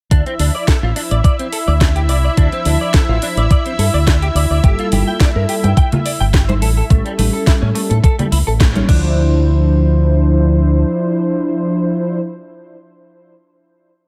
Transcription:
0.10 fingered electric bass D2, analog polysynth F3 D4 E4 C5, clean electric guitar D4, analog synth pad E4 E5, kick, closed hi-hat
0.26 clean electric guitar C4, closed hi-hat
0.39 fingered electric bass D2, clean electric guitar D4, open hi-hat
0.55 clean electric guitar D5
0.68 clean electric guitar A4, kick, snare, closed hi-hat
0.83 fingered electric bass A1, clean electric guitar F4
0.96 analog polysynth F3 D4 E4 C5, clean electric guitar D4, open hi-hat
1.11 fingered electric bass A1, clean electric guitar D5, closed hi-hat
1.24 clean electric guitar D5, kick, closed hi-hat
1.39 analog polysynth F3 D4 C5, clean electric guitar C4, closed hi-hat
1.52 clean electric guitar A4, open hi-hat
1.68 fingered electric bass D2, clean electric guitar D5
1.81 clean electric guitar D4, kick, snare, closed hi-hat
1.96 clean electric guitar G4, closed hi-hat
2.09 fingered electric bass C2, clean electric guitar D5, open hi-hat
2.24 clean electric guitar D5
2.37 fingered electric bass D2, analog polysynth F3 D4 E4 C5, clean electric guitar D4, kick, closed hi-hat
2.52 clean electric guitar C4, closed hi-hat
2.65 fingered electric bass D2, clean electric guitar D4, open hi-hat
2.81 clean electric guitar D5
2.94 clean electric guitar A4, kick, snare, closed hi-hat
3.09 fingered electric bass A1, clean electric guitar F4
3.22 analog polysynth F3 D4 E4 C5, clean electric guitar D4, open hi-hat
3.37 fingered electric bass A1, clean electric guitar D5, closed hi-hat
3.51 clean electric guitar D5, kick, closed hi-hat
3.65 analog polysynth F3 D4 E4 C5, clean electric guitar C4, closed hi-hat
3.78 fingered electric bass G2, clean electric guitar A4, open hi-hat
3.94 fingered electric bass D2, clean electric guitar D5
4.07 clean electric guitar D4, kick, snare, closed hi-hat
4.22 clean electric guitar G4, closed hi-hat
4.35 fingered electric bass D2, clean electric guitar D5, open hi-hat
4.50 fingered electric bass D2, clean electric guitar D5
4.63 fingered electric bass G1, analog polysynth G3 A#3 F4 A4, clean electric guitar G4, kick, closed hi-hat
4.79 clean electric guitar F4, closed hi-hat
4.92 fingered electric bass G1, clean electric guitar G4, open hi-hat, high conga
5.08 clean electric guitar G5
5.20 clean electric guitar D5, kick, snare, closed hi-hat
5.35 fingered electric bass G2, clean electric guitar A#4
5.48 analog polysynth G3 A#3 F4 A4, clean electric guitar G4, open hi-hat
5.64 fingered electric bass G2, clean electric guitar G5, closed hi-hat, high conga
5.77 clean electric guitar G5, kick, closed hi-hat
5.92 analog polysynth G3 A#3 F4 A4, clean electric guitar F4, closed hi-hat, low conga
6.06 clean electric guitar D5, open hi-hat
6.20 fingered electric bass G1, clean electric guitar G5
6.34 clean electric guitar G4, kick, snare, closed hi-hat
6.48 clean electric guitar C5, closed hi-hat, high conga
6.62 fingered electric bass A1, clean electric guitar A4, open hi-hat
6.77 clean electric guitar A4
6.90 fingered electric bass A1, analog polysynth G3 C#4 A4, clean electric guitar A3, kick, closed hi-hat
7.05 clean electric guitar G3, closed hi-hat
7.18 fingered electric bass A1, clean electric guitar A3, open hi-hat, high conga
7.33 clean electric guitar A4
7.47 clean electric guitar E4, kick, snare, closed hi-hat
7.62 fingered electric bass A2, clean electric guitar C#4
7.75 analog polysynth G3 A#3 C#4 A4, clean electric guitar A3, open hi-hat
7.90 fingered electric bass A2, clean electric guitar A4, closed hi-hat, high conga
8.04 clean electric guitar A4, kick, closed hi-hat
8.19 analog polysynth G3 A#3 C#4 A4, clean electric guitar G3, closed hi-hat, low conga
8.32 fingered electric bass C#2, clean electric guitar E4, open hi-hat
8.47 fingered electric bass A1, clean electric guitar A4
8.60 clean electric guitar A3, kick, snare, closed hi-hat
8.75 analog polysynth G3 A#3 C#4 C#5, clean electric guitar C#4, closed hi-hat, high conga
8.88 fingered electric bass D2, analog polysynth F3 D4 E4 C5, clean electric guitar D4, kick, crash

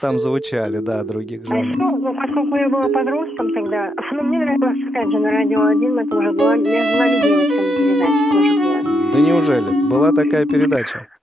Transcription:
0.10 marimba A4
0.65 marimba E4
0.92 marimba F#4
1.47 marimba B3
1.74 marimba C#4
2.29 marimba D4
2.56 marimba C#4
2.83 marimba G#4
3.38 marimba E4
3.66 marimba F#4
4.20 marimba B3
4.48 marimba C#4
5.03 marimba D4
5.30 marimba C#4
5.57 marimba D4
6.11 marimba E4
6.39 marimba D4, violin C#5
6.67 violin E5
6.94 marimba C#4
7.21 marimba D4, violin D5
7.50 violin B4
7.76 marimba C#4
8.04 marimba D4, violin A4
8.31 marimba D4, violin G#4
8.60 violin F#4
8.86 marimba E4, violin F#4
9.13 marimba D4
9.68 marimba C#4
9.95 marimba D4
10.49 marimba C#4

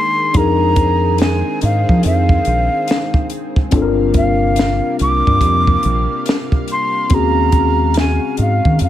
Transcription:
Already playing: analog synth pad D#3 G#3 A#3 G#4, tine electric piano D4 D#4 G#4 A#4, flute C6
0.33 fingered electric bass F2, analog synth pad C4, tine electric piano D4 D#4 G#4, flute A#5, kick, closed hi-hat
0.38 tine electric piano A#4
0.76 kick, closed hi-hat
1.18 flute G#5, snare, closed hi-hat
1.61 fingered electric bass G#2, flute F5, closed hi-hat
1.89 fingered electric bass F3, kick
2.03 fingered electric bass F2, flute F5, closed hi-hat
2.29 kick
2.45 fingered electric bass A#1, closed hi-hat
2.88 snare, closed hi-hat
3.14 kick
3.30 closed hi-hat
3.56 kick
3.71 fingered electric bass G1, analog synth pad C3 G3 A#3 F5, tine electric piano C4 D4 F4, kick, closed hi-hat
3.76 tine electric piano A4
3.82 tine electric piano A#4
4.14 flute F5, kick, closed hi-hat
4.56 snare, closed hi-hat
4.99 fingered electric bass C2, flute D6, closed hi-hat
5.27 fingered electric bass G2, kick
5.41 fingered electric bass F2, kick, closed hi-hat
5.67 kick
5.83 fingered electric bass A#1, closed hi-hat
6.26 snare, closed hi-hat
6.52 kick
6.68 closed hi-hat
6.72 flute C6
7.09 fingered electric bass D#2, analog synth pad C#3 G#3 F#4, tine electric piano C4 C#4 F#4, kick, closed hi-hat
7.14 tine electric piano G#4, flute A#5
7.52 kick, closed hi-hat
7.94 snare, closed hi-hat
7.99 flute G#5
8.37 fingered electric bass G#2, closed hi-hat
8.41 flute F5
8.65 fingered electric bass D#3, kick
8.79 fingered electric bass F2, closed hi-hat
8.84 flute F5

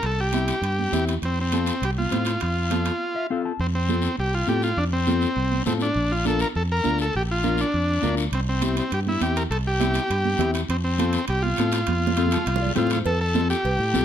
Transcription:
0.03 fingered electric bass C2, transistor combo organ A4, high timbale, long guiro
0.20 transistor combo organ G4
0.33 clean electric guitar C4 E4 G4, high conga, high timbale, short guiro
0.48 high timbale, short guiro
0.62 fingered electric bass G2, high timbale, long guiro
0.79 high conga
0.92 fingered electric bass E2, clean electric guitar C4 E4 G4, high conga, high timbale, short guiro
1.07 high timbale, short guiro
1.22 fingered electric bass F2, transistor combo organ C4, high timbale, long guiro
1.41 transistor combo organ C4
1.52 clean electric guitar C4 F4 A4, high conga, high timbale, short guiro
1.66 high timbale, short guiro
1.81 fingered electric bass C2, transistor combo organ G4, high timbale, long guiro
1.98 transistor combo organ F4, high conga
2.10 fingered electric bass A2, clean electric guitar C4 F4 C5, high conga, high timbale, short guiro
2.25 high timbale, short guiro
2.40 fingered electric bass F2, transistor combo organ F4, high timbale, long guiro
2.70 clean electric guitar C4 F4 A4, high conga, high timbale, short guiro
2.85 high timbale, short guiro
3.16 clean electric guitar E5
3.30 clean electric guitar C4 F4 A4 F5
3.45 clean electric guitar A5
3.59 fingered electric bass F2, transistor combo organ C4, long guiro
3.75 transistor combo organ C4
3.88 clean electric guitar C4 F4 A4, high conga, short guiro
4.02 short guiro
4.17 fingered electric bass C2, transistor combo organ G4, long guiro
4.34 transistor combo organ F4
4.47 fingered electric bass A2, clean electric guitar C4 F4 A4, transistor combo organ G4, high conga, short guiro
4.62 transistor combo organ F4, short guiro
4.77 fingered electric bass F2, transistor combo organ D4, long guiro
4.93 transistor combo organ C4
5.07 clean electric guitar C4 F4 A4, high conga, short guiro
5.21 short guiro
5.36 fingered electric bass C2, long guiro
5.52 high conga
5.66 fingered electric bass A2, clean electric guitar C4 F4 A4, transistor combo organ C4, high conga, low conga, short guiro
5.80 transistor combo organ D4, short guiro
5.94 fingered electric bass A#1, long guiro
6.12 transistor combo organ F4
6.25 clean electric guitar D4 F4 A#4, transistor combo organ A4, high conga, short guiro
6.39 transistor combo organ A#4, short guiro
6.55 fingered electric bass F2, transistor combo organ A4, long guiro
6.72 transistor combo organ A#4
6.84 fingered electric bass D2, clean electric guitar D4 F4 A#4, high conga, short guiro
6.99 transistor combo organ A4, short guiro
7.13 fingered electric bass A#1, transistor combo organ G4, long guiro
7.31 transistor combo organ F4
7.43 clean electric guitar D4 F4 A#4, high conga, short guiro
7.58 transistor combo organ D4, short guiro
7.72 fingered electric bass F2, long guiro
8.02 fingered electric bass D2, clean electric guitar D4 F4 A#4, high conga, low conga, short guiro
8.17 short guiro
8.31 fingered electric bass C2, transistor combo organ C4, high timbale, long guiro
8.49 transistor combo organ C4
8.62 clean electric guitar C4 E4 G4, high conga, high timbale, short guiro
8.76 transistor combo organ C4, high timbale, short guiro
8.91 fingered electric bass G2, transistor combo organ G4, high timbale, long guiro
9.07 transistor combo organ E4, high conga
9.21 fingered electric bass E2, clean electric guitar C4 E4 G4, transistor combo organ G4, high conga, high timbale, short guiro
9.36 transistor combo organ A#4, high timbale, short guiro
9.50 fingered electric bass C2, transistor combo organ A4, high timbale, long guiro
9.67 transistor combo organ G4
9.80 clean electric guitar C4 E4 G4, high conga, high timbale, short guiro
9.94 high timbale, short guiro
10.08 fingered electric bass G2, high timbale, long guiro
10.25 high conga
10.38 fingered electric bass E2, clean electric guitar C4 E4 G4, high conga, low conga, high timbale, short guiro
10.54 high timbale, short guiro
10.68 fingered electric bass F2, transistor combo organ C4, high timbale, long guiro
10.84 transistor combo organ C4
10.98 clean electric guitar C4 F4 A4, high conga, high timbale, short guiro
11.13 high timbale, short guiro
11.28 fingered electric bass C2, transistor combo organ G4, high timbale, long guiro
11.42 transistor combo organ F4, high conga
11.56 fingered electric bass A2, clean electric guitar C4 F4 A4, high conga, high timbale, short guiro
11.72 transistor combo organ F4, high timbale, short guiro
11.86 fingered electric bass F2, high conga, high timbale, long guiro
12.07 high conga
12.16 clean electric guitar C4 F4 A4, high conga, high timbale, short guiro
12.26 high conga
12.31 clean electric guitar A5, high timbale, short guiro
12.37 low conga
12.46 fingered electric bass C2, clean electric guitar F5, high timbale, long guiro
12.56 low conga
12.62 clean electric guitar D5
12.66 low conga
12.75 fingered electric bass A2, clean electric guitar C4 F4 A4 C5, transistor combo organ F4, low conga, high timbale, low timbale, short guiro
12.87 low conga, high timbale, short guiro
12.93 transistor combo organ F4, low conga
13.05 fingered electric bass F2, transistor combo organ A4, cowbell, high conga, long guiro
13.21 transistor combo organ A4
13.34 clean electric guitar C4 F4 A4, high conga, short guiro
13.50 transistor combo organ G4, short guiro
13.65 fingered electric bass C2, cowbell, long guiro
13.79 fingered electric bass A2, high conga
13.94 fingered electric bass C2, clean electric guitar C4 F4 A4, high conga, short guiro

